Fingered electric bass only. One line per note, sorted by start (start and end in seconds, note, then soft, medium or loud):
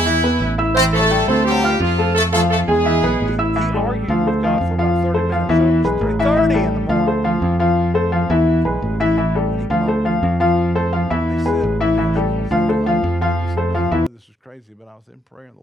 0.00 0.37 E2 loud
0.40 1.22 A1 loud
1.28 1.77 D2 loud
1.80 2.62 F2 medium
2.68 3.01 E2 loud
3.03 3.19 B1 medium
3.21 4.03 A1 medium
4.08 4.57 D2 loud
4.61 5.43 F2 medium
5.49 5.82 E2 loud
5.84 6.00 B1 medium
6.01 6.83 A1 loud
6.89 7.38 D2 loud
7.42 8.24 F2 loud
8.30 8.62 E2 loud
8.65 8.81 B1 medium
8.82 9.65 A1 loud
9.70 10.19 D2 loud
10.23 11.05 F2 loud
11.11 11.60 E2 loud
11.63 12.45 A1 loud
12.51 13.00 D2 loud
13.04 13.86 F2 loud
13.92 14.06 E2 loud